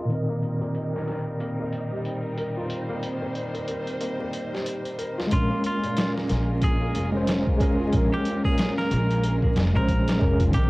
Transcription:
Already playing: felt piano A#2 G#3 A#3 F4 A#4, violin section A#4, synth texture D#5
0.05 tine electric piano A#2 D#3
0.09 violin section G3 C4 D#4, tine electric piano C4, closed hi-hat
0.15 tine electric piano A#4
0.29 felt piano A#3
0.43 closed hi-hat
0.61 felt piano A#2, closed hi-hat
0.75 closed hi-hat
0.93 felt piano A#4, snare
1.07 felt piano A#4, snare, closed hi-hat
1.40 felt piano A#3, closed hi-hat
1.60 felt piano A#3
1.73 closed hi-hat
1.92 felt piano G3
2.05 closed hi-hat
2.38 felt piano A#4, closed hi-hat
2.57 felt piano F4
2.70 violin section C5, closed hi-hat
2.90 felt piano A#3
3.03 closed hi-hat
3.22 felt piano A#2
3.35 closed hi-hat
3.54 felt piano A#4, closed hi-hat
3.68 felt piano A#4, closed hi-hat
3.87 closed hi-hat
4.01 felt piano A#3, closed hi-hat
4.20 felt piano A#3
4.33 closed hi-hat
4.53 felt piano G3, snare
4.66 closed hi-hat
4.85 closed hi-hat
4.99 felt piano A#4, closed hi-hat
5.18 felt piano F4, snare
5.27 tine electric piano G#3
5.31 upright bass A#1, violin section G#3 C#4 F4 A#4, tine electric piano C#4, clean electric guitar F4, kick, closed hi-hat
5.37 tine electric piano A#4
5.50 felt piano A#3
5.64 clean electric guitar F4, closed hi-hat
5.83 felt piano A#2, closed hi-hat
5.97 snare, closed hi-hat
6.16 felt piano A#4, snare
6.29 upright bass A#1, felt piano A#4, snare, closed hi-hat
6.62 felt piano A#3, clean electric guitar G#4, kick, closed hi-hat
6.82 felt piano A#3
6.95 upright bass F1, closed hi-hat
7.12 tine electric piano G#3 C#4, felt piano G#3
7.17 tine electric piano C5
7.27 snare, closed hi-hat
7.47 kick
7.57 tine electric piano G#3 C#4, felt piano A#4, kick, closed hi-hat
7.62 tine electric piano A#4
7.80 felt piano F4
7.88 tine electric piano G#3
7.93 upright bass A#1, tine electric piano C#4, kick, closed hi-hat
7.98 tine electric piano A#4
8.12 felt piano A#3, clean electric guitar G4
8.25 closed hi-hat
8.44 felt piano A#2, clean electric guitar G#4, kick
8.58 snare, closed hi-hat
8.78 felt piano A#4, clean electric guitar A#4, snare
8.91 upright bass A#1, felt piano A#4, closed hi-hat
9.10 closed hi-hat
9.23 felt piano A#3, closed hi-hat
9.42 felt piano A#3, kick
9.56 upright bass F1, snare, closed hi-hat
9.73 upright bass A#1, tine electric piano G#3 C#4, felt piano G#3, clean electric guitar A#4, kick
9.78 tine electric piano C5
9.88 kick, closed hi-hat
10.08 snare, closed hi-hat
10.19 upright bass F1, tine electric piano G#3 C#4, felt piano A#4, kick
10.24 tine electric piano A#4
10.40 felt piano F4, kick, closed hi-hat
10.50 upright bass A#1, tine electric piano D#3, violin section G3 C4 D#4, kick, closed hi-hat
10.54 tine electric piano C4, clean electric guitar G4
10.59 tine electric piano A#4

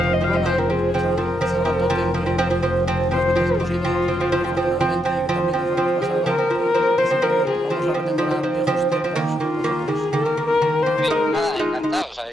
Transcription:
Already playing: double bass F1, lute F3 C4, horsehead fiddle F5
0.13 horsehead fiddle D#5
0.21 lute F3 C4, horsehead fiddle F5
0.33 lute F3 C4, horsehead fiddle D#5
0.46 lute F3 C4, horsehead fiddle C5
0.58 lute F3 C4, horsehead fiddle A#4
0.70 lute F3 C4, horsehead fiddle G#4
0.94 lute F3 C4
1.08 horsehead fiddle A#4
1.17 lute F3 C4
1.41 double bass F1, lute F3 C4
1.65 lute F3 C4
1.90 lute F3 C4
2.14 lute F3 C4
2.26 lute F3 C4
2.38 lute F3 C4
2.50 lute F3 C4
2.63 lute F3 C4
2.87 lute F3 C4
3.11 lute F3 C4, horsehead fiddle C5
3.35 lute F3 C4
3.60 lute F3 C4, horsehead fiddle F4
3.85 lute F3 C4
4.08 lute F3 C4
4.20 lute F3 C4
4.32 lute F3 C4
4.44 lute F3 C4
4.57 lute F3 C4
4.81 lute F3 C4
5.05 lute F3 C4
5.29 lute F3 C4
5.53 lute F3 C4, horsehead fiddle F4
5.77 lute F3 C4
6.02 lute F3 C4, horsehead fiddle G#4
6.26 lute F3 C4, horsehead fiddle A#4
6.38 lute F3 C4
6.50 lute F3 C4
6.63 horsehead fiddle A#4
6.74 lute F3 C4
6.98 lute F3 C4, horsehead fiddle C5
7.10 lute F3 C4
7.22 lute F3 C4, horsehead fiddle A#4
7.47 lute F3 C4, horsehead fiddle G#4
7.70 lute F3 C4, horsehead fiddle F4
7.94 lute F3 C4, horsehead fiddle D#4
8.18 lute F3 C4
8.31 lute F3 C4
8.43 lute F3 C4
8.67 lute F3 C4
8.92 lute F3 C4
9.04 lute F3 C4
9.15 lute D#3 A#3
9.40 lute D#3 A#3, horsehead fiddle F4
9.64 lute D#3 A#3
9.88 lute D#3 A#3, horsehead fiddle G#4
10.12 lute D#3 A#3, horsehead fiddle A#4
10.25 lute D#3 A#3
10.37 lute D#3 A#3
10.47 horsehead fiddle A#4
10.62 lute D#3 A#3
10.83 lute D#3 A#3, horsehead fiddle C5
10.98 lute D#3 A#3
11.08 lute G#3 D#4, horsehead fiddle A#4
11.32 lute G#3 D#4, horsehead fiddle G#4
11.56 lute G#3 D#4, horsehead fiddle F4
11.76 horsehead fiddle F4
11.80 lute G#3 D#4, horsehead fiddle D#4

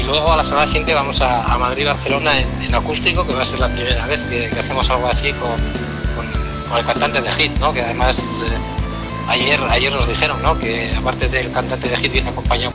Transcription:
Already playing: picked electric bass D2, overdriven electric guitar A2 E3 A3
0.00 lead electric guitar D5
0.11 muted overdriven electric guitar stroke
0.27 picked electric bass C2, overdriven electric guitar C3 G3 C4 E4, lead electric guitar E5, kick, crash
0.57 picked electric bass C2, crash
0.72 overdriven electric guitar G3 C4 E4, kick
0.86 picked electric bass C2, overdriven electric guitar C3 G3 C4, snare, crash
0.90 overdriven electric guitar E4
1.17 picked electric bass C2, overdriven electric guitar C3 G3 C4 E4, kick, crash
1.32 overdriven electric guitar G3 C4 E4
1.47 picked electric bass C2, kick, crash
1.62 overdriven electric guitar G3 C4 E4
1.78 picked electric bass C2, overdriven electric guitar C3 G3 C4 E4, crash
1.94 muted overdriven electric guitar stroke
2.09 picked electric bass C2, overdriven electric guitar C3 G3 C4 E4, snare, crash
2.38 picked electric bass C2, overdriven electric guitar C3 G3 C4 E4, kick, crash
2.54 muted overdriven electric guitar stroke
2.69 picked electric bass G1, overdriven electric guitar G2 D3 G3 B3 D4, kick, crash
3.00 picked electric bass G1, crash
3.15 overdriven electric guitar G3 B3 D4, kick
3.29 picked electric bass G1, overdriven electric guitar G2 D3 G3 B3, lead electric guitar D5, snare, crash
3.34 overdriven electric guitar D4
3.60 picked electric bass G1, overdriven electric guitar D3 G3 B3 D4, lead electric guitar G5, kick, crash
3.76 overdriven electric guitar G3 B3 D4
3.90 picked electric bass G1, lead electric guitar G5, kick, crash
4.07 overdriven electric guitar G3 B3 D4
4.20 picked electric bass G1, overdriven electric guitar D3 G3 B3 D4, crash
4.37 muted overdriven electric guitar stroke
4.51 picked electric bass G1, overdriven electric guitar G2 D3 G3 B3 D4, snare, crash
4.82 picked electric bass D2, overdriven electric guitar D3 F#3 A3 D4, lead electric guitar F#5, kick, crash
4.97 muted overdriven electric guitar stroke
5.12 picked electric bass D2, overdriven electric guitar D3 F#3 A3 D4, kick, crash
5.44 picked electric bass D2, crash
5.57 overdriven electric guitar F#3 A3 D4, kick
5.73 picked electric bass D2, overdriven electric guitar D3 F#3 A3 D4, snare, crash
5.91 snare
6.04 picked electric bass D2, overdriven electric guitar D3 F#3 A3 D4, kick, crash
6.18 overdriven electric guitar F#3 A3 D4
6.35 picked electric bass D2, lead electric guitar E5, kick, crash
6.49 overdriven electric guitar F#3 A3 D4
6.64 picked electric bass D2, overdriven electric guitar D3 F#3 A3 D4, crash
6.80 muted overdriven electric guitar stroke
6.95 picked electric bass D2, overdriven electric guitar D3 F#3 A3 D4, snare, crash
7.25 picked electric bass B1, overdriven electric guitar D3 F#3 A3 D4, crash
7.41 muted overdriven electric guitar stroke
7.56 picked electric bass A1, overdriven electric guitar A2 E3 A3 C4 E4, kick, crash
7.87 picked electric bass A1, crash
8.01 overdriven electric guitar A3 C4 E4, kick, snare
8.16 picked electric bass A1, overdriven electric guitar A2 E3 A3 C4 E4, lead electric guitar C5, snare, crash
8.46 picked electric bass A1, overdriven electric guitar E3 A3 C4 E4, kick, crash
8.51 lead electric guitar A4
8.62 overdriven electric guitar A3 C4 E4
8.78 picked electric bass A1, lead electric guitar D5, kick, crash
8.92 overdriven electric guitar A3 C4 E4
9.03 lead electric guitar A4
9.07 picked electric bass A1, overdriven electric guitar E3 A3 C4 E4, lead electric guitar C5, crash
9.23 muted overdriven electric guitar stroke
9.39 picked electric bass A1, overdriven electric guitar A2 E3 A3 C4 E4, lead electric guitar C5, snare, crash
9.68 picked electric bass A1, overdriven electric guitar E3 A3 C4 E4, lead electric guitar D5, kick, crash
9.84 muted overdriven electric guitar stroke
9.99 picked electric bass C2, overdriven electric guitar C3 E3 G3 C4 E4, lead electric guitar E5, kick, crash
10.31 picked electric bass C2, crash
10.46 overdriven electric guitar G3 C4 E4, kick
10.60 overdriven electric guitar C3 E3 G3 C4 E4, snare, crash
10.64 picked electric bass C2
10.92 picked electric bass C2, overdriven electric guitar E3 G3 C4 E4, kick, crash
11.07 overdriven electric guitar G3 C4 E4
11.22 picked electric bass C2, kick, crash
11.37 overdriven electric guitar G3 C4 E4
11.53 picked electric bass C2, overdriven electric guitar E3 G3 C4 E4, crash
11.68 muted overdriven electric guitar stroke
11.84 picked electric bass C2, overdriven electric guitar C3 E3 G3 C4 E4, snare, crash
12.15 picked electric bass F#1, overdriven electric guitar E3 G3 C4 E4, kick, crash
12.31 muted overdriven electric guitar stroke
12.45 picked electric bass G1, overdriven electric guitar G3 B3 D4 G4, kick, crash

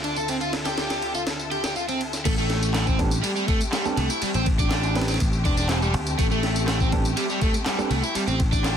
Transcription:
Already playing: picked electric bass D2, string section D3 C4 F4 A4 E5
0.04 overdriven electric guitar D4, ride
0.16 overdriven electric guitar A4, tambourine
0.28 overdriven electric guitar C4, ride, tambourine
0.41 overdriven electric guitar F4, ride, tambourine
0.53 snare, ride
0.65 overdriven electric guitar G4, snare, ride, tambourine
0.78 snare, ride, tambourine
0.90 snare, ride, tambourine
1.02 ride
1.15 overdriven electric guitar F4, tambourine
1.27 snare, ride, tambourine
1.39 tambourine
1.51 overdriven electric guitar G4, ride
1.64 overdriven electric guitar G4, snare, ride, tambourine
1.76 overdriven electric guitar F4, tambourine
1.88 overdriven electric guitar C4, ride, tambourine
2.01 ride
2.13 snare, tambourine
2.25 picked electric bass A1, overdriven electric guitar A3, string section A3 C4 G4, kick, crash, ride, tambourine
2.38 overdriven electric guitar A3, tambourine
2.50 snare, ride
2.63 tambourine
2.74 overdriven electric guitar A3, snare, clap, ride, tambourine
2.87 overdriven electric guitar C4, kick, tambourine
2.99 grand piano G3 B3 C4 D4 A4, kick, ride
3.11 tambourine
3.23 overdriven electric guitar G3, ride, tambourine
3.36 overdriven electric guitar G3, tambourine
3.48 overdriven electric guitar A3, kick, ride
3.61 tambourine
3.73 overdriven electric guitar G3, snare, clap, ride, tambourine
3.85 grand piano G3 B3 C4 D4 A4, tambourine
3.97 picked electric bass C2, overdriven electric guitar A3, ride
4.10 overdriven electric guitar E4, tambourine
4.22 overdriven electric guitar G3, muted picked electric bass stroke, ride, tambourine
4.34 picked electric bass A1, overdriven electric guitar C4, ride, tambourine
4.46 kick, ride
4.59 overdriven electric guitar D4, kick, tambourine
4.71 snare, clap, ride, tambourine
4.83 ride, tambourine
4.95 grand piano G3 B3 C4 D4 B4, snare, ride
5.01 snare, ride
5.08 overdriven electric guitar C4, snare, ride, tambourine
5.14 snare, ride
5.20 picked electric bass A1, kick, ride, tambourine
5.33 tambourine
5.45 picked electric bass E1, overdriven electric guitar D4, kick, ride
5.57 overdriven electric guitar D4, snare, tambourine
5.69 overdriven electric guitar C4, snare, clap, ride, tambourine
5.82 overdriven electric guitar G3, tambourine
5.94 picked electric bass D2, ride
6.07 tambourine
6.19 picked electric bass A1, overdriven electric guitar A3, kick, ride, tambourine
6.31 overdriven electric guitar A3, tambourine
6.43 snare, ride
6.56 tambourine
6.68 overdriven electric guitar A3, snare, clap, ride, tambourine
6.80 overdriven electric guitar C4, kick, tambourine
6.92 grand piano G3 B3 C4 D4 A4, kick, ride
7.05 tambourine
7.17 overdriven electric guitar G3, ride, tambourine
7.30 overdriven electric guitar G3, tambourine
7.41 overdriven electric guitar A3, kick, ride
7.54 tambourine
7.66 overdriven electric guitar G3, snare, clap, ride, tambourine
7.78 grand piano G3 B3 C4 D4 A4, tambourine
7.90 picked electric bass C2, overdriven electric guitar A3, ride
8.03 overdriven electric guitar E4, tambourine
8.15 overdriven electric guitar G3, muted picked electric bass stroke, ride, tambourine
8.27 picked electric bass A1, overdriven electric guitar C4, ride, tambourine
8.40 kick, ride
8.52 overdriven electric guitar D4, kick, tambourine
8.64 snare, clap, ride, tambourine

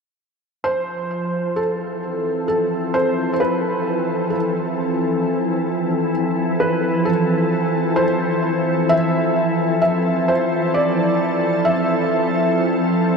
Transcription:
0.63 ambient pad F3, felt piano C5
1.49 ambient pad E3 C4
1.56 felt piano A4
1.77 ambient pad A4
2.48 felt piano A4
2.94 felt piano C5
3.33 felt piano C5
3.40 felt piano B4
4.30 felt piano A4
6.60 felt piano B4
7.05 felt piano A4
7.96 felt piano C5
8.89 felt piano E5
9.82 felt piano E5
10.28 felt piano C5
10.74 felt piano D5
11.65 felt piano E5

